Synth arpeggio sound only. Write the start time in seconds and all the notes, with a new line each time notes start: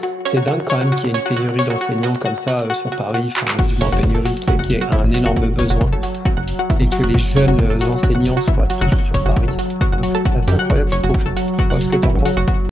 0.03 F#4
0.25 C#5
0.37 F#4
0.48 F#4
0.70 C#5
0.81 F#4
0.92 F#4
1.14 C#5
1.26 F#4
1.36 F#4
1.59 C#5
1.70 F#4
1.81 F#4
2.03 F#4
2.25 F#4
2.48 F#4
2.70 F#4
2.92 F#4
3.14 F#4
3.36 F#4
3.59 F#4
3.81 C#5
3.92 F#4
4.15 A4
4.25 F#4
4.48 F#4
4.59 F#5
4.81 F#4
4.92 E4
5.14 F#4
5.26 F#4
5.37 F#4
5.59 C#5
5.70 F#4
5.92 A4
6.03 F#4
6.25 F#4
6.37 F#5
6.59 F#4
6.70 E4
6.92 F#4
7.04 F#4
7.14 F#4
7.36 C#5
7.48 F#4
7.70 A4
7.81 F#4
8.03 F#4
8.15 F#5
8.37 F#4
8.48 E4
8.70 F#4
8.81 F#4
8.92 F#4
9.14 C#5
9.26 F#4
9.48 A4
9.59 F#4
9.81 F#4
9.92 F#5
10.03 F#4
10.15 A4
10.25 F#4
10.48 G4
10.59 F#5
10.70 F#4
10.92 C#5
11.04 F#4
11.26 A4
11.37 F#4
11.59 F#4
11.70 F#5
11.92 F#4
12.03 E4
12.25 F#4
12.37 F#4
12.48 F#4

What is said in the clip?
C'est dingue quand même qu'il y ait une pénurie d'enseignants comme ça euh, sur Paris, enfin, du moins pénurie qui, qui a un énorme besoin et que les jeunes euh, enseignants soient tous sur Paris. C'est assez incroyable, je trouve. Je sais pas ce que tu en penses.